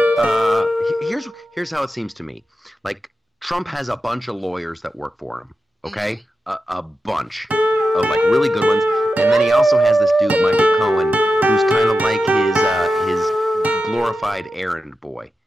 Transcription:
Already playing: shakuhachi A#4, koto A#4 D5
0.16 shakuhachi D5
0.23 shakuhachi A4, koto A#4
0.36 shakuhachi A#4
7.50 shakuhachi A4, koto A4
7.84 koto G4
8.03 koto A4, shakuhachi A4
8.16 koto A#4, shakuhachi A#4
8.62 koto A4, shakuhachi A4
8.95 koto G4
9.16 koto A#4, shakuhachi D5
9.44 koto D5
10.30 koto A#4, shakuhachi D5
10.35 shakuhachi A#4
10.53 koto A#4
10.59 koto A4, shakuhachi A4
10.81 shakuhachi A4
10.88 shakuhachi G4
11.13 koto A4, shakuhachi A4
11.42 koto G4, shakuhachi G4
11.71 koto A4, shakuhachi A4
12.00 koto A#4, shakuhachi A#4
12.27 shakuhachi G4, koto G4
12.55 shakuhachi A4, koto A4
13.65 koto A#4

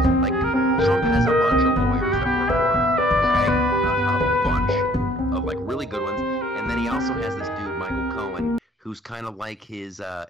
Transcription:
0.04 upright bass F2, grand piano C4
0.29 grand piano G4, oboe G#4
0.41 upright bass C3, oboe A#4
0.54 grand piano C4, oboe A#4
0.78 upright bass G2, grand piano A#4, oboe G5
1.02 upright bass C2, grand piano A#3
1.15 upright bass C3
1.27 grand piano A#4, oboe D#5
1.51 upright bass C2, grand piano C4
1.76 upright bass G1, grand piano B3
2.00 oboe F#4, grand piano G4
2.13 upright bass B1, oboe G4
2.25 grand piano B3, oboe G4
2.49 upright bass E1, grand piano B4, oboe E5
2.74 upright bass G1, grand piano B3
2.98 grand piano B4, oboe D5
3.11 upright bass G1
3.23 grand piano B3
3.35 upright bass G1
3.47 upright bass C#2, grand piano B3, oboe B4
3.71 grand piano G4
3.84 upright bass G2
3.97 grand piano B3
4.20 upright bass D2, grand piano B4
4.45 upright bass G1, grand piano B3
4.57 upright bass G2
4.69 grand piano B4
4.94 upright bass G1, grand piano B3
5.19 upright bass C2, grand piano C4
5.43 upright bass G2, grand piano A#4
5.68 upright bass F2, grand piano D#4
5.93 grand piano G4, oboe C5
6.17 upright bass C2, grand piano C4
6.42 grand piano G4, oboe A#4
6.66 upright bass C2, grand piano A#3
6.91 upright bass C2, grand piano C4, oboe G4
7.15 upright bass G2, grand piano A#4
7.40 upright bass F2, grand piano D#4, oboe G#4
7.65 grand piano G4, oboe A#4
7.89 upright bass C2, grand piano C4
8.14 grand piano G4
8.38 upright bass C2, grand piano A#3

